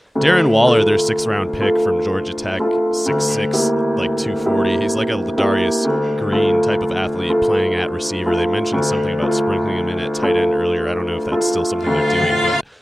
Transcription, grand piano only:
0.15 D2
0.66 A3 F4 A4
1.61 A3 F4 A4
2.59 A3 F4 A4
3.06 D2
3.53 A#3 E4 G4
4.45 A#3 E4 G4
5.38 A#3 E4 G4
5.85 D2
6.32 A3 F4 A4
7.29 A3 F4 A4
8.26 A3 F4 A4
8.73 D2
9.22 A3 F4 A4
10.22 A3 F4 A4
11.31 A3 F4 A4
11.86 D2
12.20 A2
12.52 A3

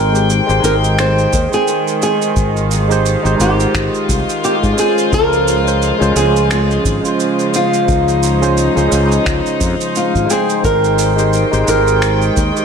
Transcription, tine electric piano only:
0.12 G#3 D#4 G4 C5
0.47 G#3 D#4 G4 C5
0.60 G#3 D#4
0.65 G4 C5
1.49 G#3 D#4
1.54 C5 G5
2.88 G#3 D#4 G4 C5
3.23 G#3 D#4 G4 C5
3.35 G#3 D#4
3.40 G4 C5
4.73 G#3 C#4
4.78 F4 C5
5.64 G#3 C#4 F4 C5
5.98 G#3 C#4 F4 C5
6.12 G#3 C#4
6.17 F4 C5
7.01 G#3 C#4
7.05 F4 C5
8.40 G#3 C#4 F4 C5
8.75 G#3 C#4 F4 C5
8.88 G#3 C#4
8.93 F4 C5
10.25 G#3 D#4
10.30 C5 G5
11.16 G#3 D#4 G4 C5
11.50 G#3 D#4 G4 C5
11.64 G#3 D#4
11.68 G4 C5
12.52 G#3 D#4
12.57 G4 C5

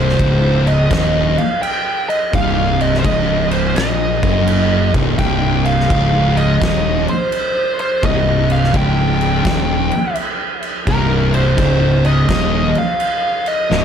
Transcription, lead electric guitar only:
Already playing: C5
0.68 D#5
1.38 F5
1.62 G5
2.09 D#5
2.35 F5
2.81 D#5
3.00 C5
3.05 D#5
3.52 C5
3.77 D#5
5.19 G5
5.66 F5
6.37 D#5
7.09 C5
7.80 C5
8.05 D#5
8.52 F5
8.77 G5
10.89 A#4
11.35 C5
12.06 D#5
12.78 F5
13.48 D#5

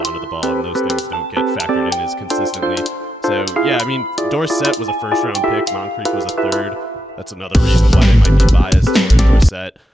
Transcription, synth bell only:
0.05 C6
1.13 A5
1.36 A5
1.60 A5
1.92 G5
2.30 G5
2.62 C6
3.80 B5
4.88 G#5
5.12 G#5
5.35 G5
5.67 F5
6.05 F5
6.38 E5

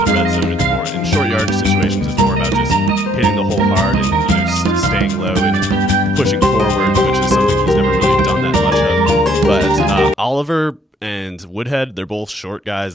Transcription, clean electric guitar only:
0.07 F5
0.25 D#5
0.59 F5
1.13 G5
1.30 D5
1.48 G4
1.65 G5
2.18 A#5
2.36 D#5
2.53 A#4
2.71 A#5
2.89 D#5
3.24 A#5
3.60 A#4
3.76 A#5
3.95 D#5
4.12 A#4
4.30 F5
4.48 D#5
4.66 F4
4.83 F5
5.37 G5
5.54 D5
5.72 G4
5.89 G5
6.42 C6
6.60 muted clean electric guitar stroke
6.78 C5
6.95 C6
7.13 G5
7.49 C6
7.83 C5
8.01 C6
8.18 G5
8.36 C5
8.54 A#5
8.71 G#5
8.89 A#4
9.07 A#5
9.60 A#5
9.78 G#5
9.96 A#4

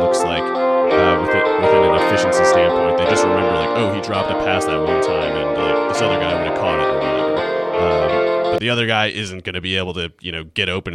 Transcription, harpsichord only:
Already playing: F3 A3 C4 F4
0.87 A#3 D#4 G4
0.91 D#3
1.63 G3
1.96 F3 C4 F4
3.04 A#2 D4 F4
3.41 D4 F4
4.16 D#3
4.52 D#4
4.87 C3 D#4
5.23 A#2
5.59 A#3 D4 F4
5.95 D3 A#3 D4 F4
6.29 C3
6.66 C4 D#4
7.01 D#3 C4 D#4
7.38 F3
7.73 A3 F4
8.08 A3 F4

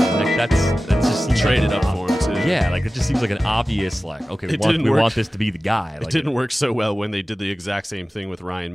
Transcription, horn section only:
Already playing: A#4 C#5
0.00 E4 E5
0.62 E4 A#4 C#5 E5
0.88 E4 A#4 C#5 E5
1.02 C#4 G#4 A#4 C#5
1.13 E4 A#4 C#5 E5
1.40 F#4 C#5 D#5 F#5
1.79 C#4 G#4 A#4 C#5
2.07 A#3 E4 A#4

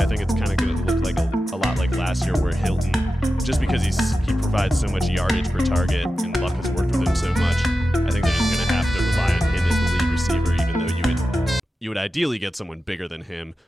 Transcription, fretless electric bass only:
0.00 E1
1.64 B1
2.35 E1
3.53 E1
4.28 G#1
4.71 E1
6.34 B1
6.64 B1
6.77 B1
7.06 E1
8.24 E1
8.99 A1
9.41 E1
11.04 B1

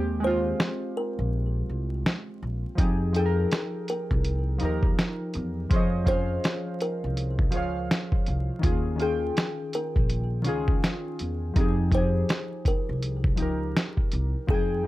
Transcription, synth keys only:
Already playing: G#3 C4 G4
0.20 G#3 C4
0.27 F4
2.75 F3 D#4
2.80 G4 G#4
3.13 F3 D#4
3.17 A4 G5
3.26 A#4
4.58 F3 D#4
4.63 G4 A#4
5.70 F3 F4 G#4 C5
5.75 C#5 D#5
6.04 F3 F4 G#4
6.08 C#4 C5 F5
7.51 F3 F4 G#4 C5
7.56 C#5 F5
8.59 D#3 C#4
8.63 F4 G#4
8.96 D#3 C#4
9.00 F4 G5
10.42 D#3 C#4
10.46 F4 G#4
11.54 F3 D#4
11.58 G4 G#4
11.91 F3 D#4
11.95 G4 G#4
13.36 F3 D#4
13.40 G4 A#4
14.47 F3 D#4
14.52 G#4 G5
14.83 F3

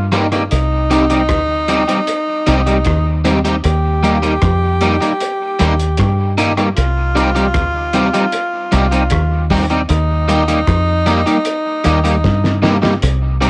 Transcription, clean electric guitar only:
0.12 G3 A#3 D#4 G4
0.32 G3 A#3 D#4 G4
0.90 G3 C4 D#4 G4
1.10 G3 C4 D#4 G4
1.68 G3 C4 D#4 G4
1.88 G3 C4 D#4 G4
2.47 G3 C4 D#4 G4
2.66 G3 C4 D#4 G4
3.24 G3 C4 D#4 G4
3.45 G3 C4 D#4 G4
4.03 G3 A#3 D#4 G4
4.22 G3 A#3 D#4 G4
4.81 G3 A#3 D#4 G4
5.01 G3 A#3 D#4 G4
5.59 G3 A#3 D#4 G4
6.38 G3 A#3 D#4 G4
6.57 G3 A#3 D#4 G4
7.15 G3 C4 D#4 G4
7.35 G3 C4 D#4 G4
7.94 G3 C4 D#4 G4
8.13 G3 C4 D#4 G4
8.72 G3 C4 D#4 G4
8.91 G3 C4 D#4 G4
9.50 G3 C4 D#4 G4
9.70 G3 C4 D#4 G4
10.28 G3 A#3 D#4 G4
10.48 G3 A#3 D#4 G4
11.06 G3 A#3 D#4 G4
11.26 G3 A#3 D#4 G4
11.84 G3 A#3 D#4 G4
12.04 G3 A#3 D#4 G4
12.62 G3 A#3 D#4 G4
12.82 G3 A#3 D#4 G4
13.41 G3 C4 D#4 G4

